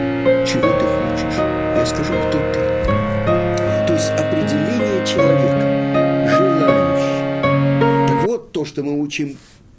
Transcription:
Already playing: nylon-string guitar A#2 F3 A#3 C#4, pipe organ A#2 F3 C#4, harp A#4 C#5
0.25 harp C5
0.63 pipe organ D#2 F#3, nylon-string guitar D#3, harp C#5
1.00 nylon-string guitar A#3
1.37 nylon-string guitar F#4, harp D#5
1.76 harp D#5
2.12 nylon-string guitar A#4, harp C5
2.88 pipe organ G#2 C#3 F3, nylon-string guitar G#2, harp C#5
3.27 nylon-string guitar F3, harp D#5
3.64 nylon-string guitar G#2, pipe organ D#3 C4
4.03 nylon-string guitar D#3
4.41 nylon-string guitar G#3
4.79 harp C5
5.18 nylon-string guitar C#3, pipe organ F3 C#4, harp C#5
5.56 nylon-string guitar G#3
5.94 nylon-string guitar F4, harp D#5
6.32 harp D#5
6.60 harp D#5
6.68 nylon-string guitar G#4, harp C#5
7.43 pipe organ C#3 F#3 A#3, nylon-string guitar C#3, harp C#5
7.81 nylon-string guitar A#3, harp A#4
8.18 nylon-string guitar C#3

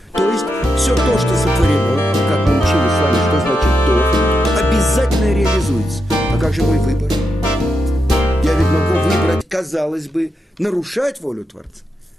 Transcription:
0.15 saxophone section F3 A#3 D4 A4
0.47 saxophone section G3 D4 E4 A#4
0.62 upright bass C2, steel-string acoustic guitar C3 E3 A#3 D4, saxophone section A#3 E4 G4 C5, open hi-hat
0.96 saxophone section G3 D4 E4 A4, trumpet section G4 C5 D5 E5, snare, ride
1.12 upright bass B1, steel-string acoustic guitar C3 E3 A#3 D4
1.45 saxophone section G3 D4 E4 A#4, trumpet section A#4 C5 D5 G5, open hi-hat
1.62 upright bass G2, steel-string acoustic guitar C3 E3 A#3 D4, saxophone section A#3 E4 G4 C5, open hi-hat
1.96 saxophone section A#3 E4 G4 D5
2.13 steel-string acoustic guitar C3 E3 A#3 D4, saxophone section A#3 E4 G4 C5, snare, closed hi-hat
2.44 upright piano G3 A3 C4 D#4 F4, saxophone section A#3 E4 G4 D5, kick, open hi-hat
2.60 upright bass F2, steel-string acoustic guitar F3 A3 D#4 G4, saxophone section C4 G4 A4 D#5, trumpet section D#4 G4 A4 F5, open hi-hat
3.13 steel-string acoustic guitar F3 A3 D#4 G4, snare, closed hi-hat
3.45 saxophone section C4 G4 A4 D5, muted upright bass stroke
3.61 upright bass C2, steel-string acoustic guitar F3 A3 D#4 G4, upright piano G3 A3 C4 D#4 F4, open hi-hat
3.95 saxophone section C4 G4 A4 D#5
4.12 steel-string acoustic guitar F3 A3 D#4 G4, snare, closed hi-hat
4.44 saxophone section D4 G4 A#4 E5, snare, ride
4.62 upright bass C2, steel-string acoustic guitar C3 E3 A#3 D4
5.10 steel-string acoustic guitar C3 E3 A#3 D4, upright piano G3 A#3 C4 D4 E4, snare, closed hi-hat
5.44 trumpet section A#4 C5 D5 E5, open hi-hat
5.60 upright bass G1, steel-string acoustic guitar C3 E3 A#3 D4, open hi-hat
6.10 steel-string acoustic guitar C3 E3 A#3 D4, trumpet section A#4 C5 D5 G5, snare, closed hi-hat
6.27 upright bass A#1
6.43 upright bass F#1, open hi-hat
6.59 upright bass G1, steel-string acoustic guitar G2 F3 A#3 D4, upright piano G3 A3 A#3 D4 F4, open hi-hat
7.09 steel-string acoustic guitar G2 F3 A#3 D4, snare, closed hi-hat
7.43 upright piano G3 A#3 C4 D4 E4, trumpet section A#4 C5 D5 E5, open hi-hat
7.60 upright bass C2, steel-string acoustic guitar C3 E3 A#3 D4, open hi-hat
8.09 steel-string acoustic guitar C3 E3 A#3 D4, saxophone section A#3 E4 G4 C5, trumpet section A#4 C5 D5 G5, snare, closed hi-hat
8.43 saxophone section A#3 E4 G4 D5, open hi-hat
8.59 upright bass F2, steel-string acoustic guitar F3 A3 D#4 G4, saxophone section C4 G4 A4 D#5, open hi-hat
8.94 saxophone section A3 D#4 G4 C5
9.08 steel-string acoustic guitar F3 A3 D#4 G4, trumpet section G4 A4 D#5 F5, snare, closed hi-hat

